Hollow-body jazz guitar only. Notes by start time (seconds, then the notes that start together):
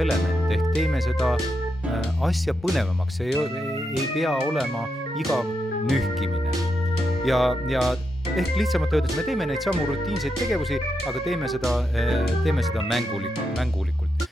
0.11 D3 F3 C4 E4
1.83 D3 F3 C4 E4
5.89 F3 A#3 D4
6.98 F3 A#3 D4
8.25 D3 F3 C4 E4
9.74 F3 A#3 D4
12.09 G3 C#4 E4
13.37 D3 F3 C4 E4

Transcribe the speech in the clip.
elemente, ehk teeme seda asja põnevamaks, see ei, ei pea olema igav nühkimine. ja, ja ehk lihtsamalt öeldes, me teeme neid samu rutiinseid tegevusi, aga teeme seda, eh, teeme seda mängulik, mängulikult.